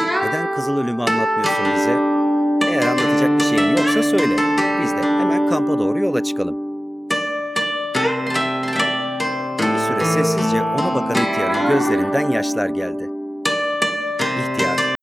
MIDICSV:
0, 0, Header, 1, 2, 480
1, 0, Start_track
1, 0, Tempo, 776197
1, 899, Time_signature, 4, 2, 24, 8
1, 2354, Tempo, 814111
1, 3794, Tempo, 859599
1, 4754, Tempo, 816327
1, 5714, Tempo, 768246
1, 9057, End_track
2, 0, Start_track
2, 0, Title_t, "Guzheng"
2, 0, Program_c, 0, 107
2, 0, Note_on_c, 0, 64, 52
2, 0, Note_on_c, 0, 69, 51
2, 113, Note_off_c, 0, 64, 0
2, 113, Note_on_c, 0, 67, 52
2, 659, Note_off_c, 0, 69, 0
2, 661, Note_on_c, 0, 69, 61
2, 889, Note_on_c, 0, 55, 47
2, 899, Note_off_c, 0, 67, 0
2, 901, Note_on_c, 0, 67, 70
2, 1020, Note_on_c, 0, 62, 37
2, 1615, Note_on_c, 0, 74, 64
2, 1741, Note_on_c, 0, 72, 69
2, 1840, Note_off_c, 0, 74, 0
2, 1843, Note_on_c, 0, 74, 78
2, 1853, Note_on_c, 0, 50, 50
2, 1988, Note_off_c, 0, 62, 0
2, 2017, Note_off_c, 0, 69, 0
2, 2098, Note_off_c, 0, 74, 0
2, 2100, Note_on_c, 0, 74, 83
2, 2211, Note_on_c, 0, 76, 81
2, 2328, Note_off_c, 0, 74, 0
2, 2331, Note_on_c, 0, 74, 88
2, 2348, Note_off_c, 0, 55, 0
2, 2357, Note_off_c, 0, 67, 0
2, 2573, Note_off_c, 0, 72, 0
2, 2575, Note_on_c, 0, 72, 75
2, 2690, Note_on_c, 0, 69, 71
2, 2807, Note_on_c, 0, 67, 62
2, 2814, Note_on_c, 0, 55, 47
2, 3072, Note_on_c, 0, 62, 37
2, 3231, Note_off_c, 0, 76, 0
2, 3301, Note_off_c, 0, 50, 0
2, 3420, Note_off_c, 0, 74, 0
2, 3743, Note_off_c, 0, 72, 0
2, 3973, Note_off_c, 0, 69, 0
2, 4031, Note_off_c, 0, 62, 0
2, 4243, Note_off_c, 0, 67, 0
2, 4268, Note_off_c, 0, 55, 0
2, 4272, Note_on_c, 0, 74, 58
2, 4524, Note_off_c, 0, 74, 0
2, 4526, Note_on_c, 0, 74, 59
2, 4741, Note_on_c, 0, 48, 43
2, 4750, Note_on_c, 0, 72, 65
2, 4929, Note_on_c, 0, 84, 33
2, 4950, Note_on_c, 0, 81, 38
2, 4973, Note_on_c, 0, 79, 40
2, 4980, Note_on_c, 0, 76, 72
2, 5141, Note_off_c, 0, 84, 0
2, 5144, Note_on_c, 0, 84, 32
2, 5169, Note_off_c, 0, 81, 0
2, 5171, Note_on_c, 0, 81, 38
2, 5198, Note_off_c, 0, 79, 0
2, 5200, Note_on_c, 0, 79, 40
2, 5215, Note_off_c, 0, 76, 0
2, 5218, Note_on_c, 0, 76, 44
2, 5237, Note_off_c, 0, 74, 0
2, 5240, Note_on_c, 0, 74, 75
2, 5475, Note_off_c, 0, 72, 0
2, 5478, Note_on_c, 0, 72, 65
2, 5705, Note_on_c, 0, 45, 46
2, 5707, Note_off_c, 0, 48, 0
2, 5727, Note_on_c, 0, 69, 60
2, 5924, Note_off_c, 0, 84, 0
2, 5963, Note_on_c, 0, 52, 37
2, 6041, Note_off_c, 0, 81, 0
2, 6058, Note_off_c, 0, 69, 0
2, 6058, Note_on_c, 0, 70, 60
2, 6138, Note_off_c, 0, 79, 0
2, 6151, Note_off_c, 0, 70, 0
2, 6151, Note_on_c, 0, 69, 60
2, 6199, Note_on_c, 0, 57, 38
2, 6251, Note_off_c, 0, 69, 0
2, 6251, Note_on_c, 0, 70, 60
2, 6261, Note_off_c, 0, 76, 0
2, 6339, Note_off_c, 0, 70, 0
2, 6339, Note_on_c, 0, 69, 60
2, 6363, Note_off_c, 0, 74, 0
2, 6451, Note_on_c, 0, 60, 37
2, 6680, Note_on_c, 0, 55, 50
2, 6693, Note_on_c, 0, 64, 75
2, 6700, Note_off_c, 0, 72, 0
2, 6912, Note_off_c, 0, 64, 0
2, 6912, Note_on_c, 0, 65, 75
2, 6924, Note_on_c, 0, 62, 38
2, 6926, Note_off_c, 0, 52, 0
2, 7024, Note_off_c, 0, 65, 0
2, 7024, Note_on_c, 0, 66, 75
2, 7097, Note_off_c, 0, 69, 0
2, 7131, Note_off_c, 0, 66, 0
2, 7131, Note_on_c, 0, 67, 75
2, 7156, Note_off_c, 0, 45, 0
2, 7159, Note_off_c, 0, 57, 0
2, 7401, Note_off_c, 0, 60, 0
2, 7873, Note_off_c, 0, 62, 0
2, 8113, Note_off_c, 0, 55, 0
2, 8121, Note_on_c, 0, 74, 82
2, 8164, Note_off_c, 0, 67, 0
2, 8346, Note_off_c, 0, 74, 0
2, 8348, Note_on_c, 0, 74, 78
2, 8582, Note_on_c, 0, 48, 53
2, 8594, Note_on_c, 0, 72, 80
2, 8829, Note_off_c, 0, 72, 0
2, 8832, Note_on_c, 0, 72, 83
2, 8946, Note_off_c, 0, 74, 0
2, 8948, Note_on_c, 0, 74, 77
2, 9057, Note_off_c, 0, 48, 0
2, 9057, Note_off_c, 0, 72, 0
2, 9057, Note_off_c, 0, 74, 0
2, 9057, End_track
0, 0, End_of_file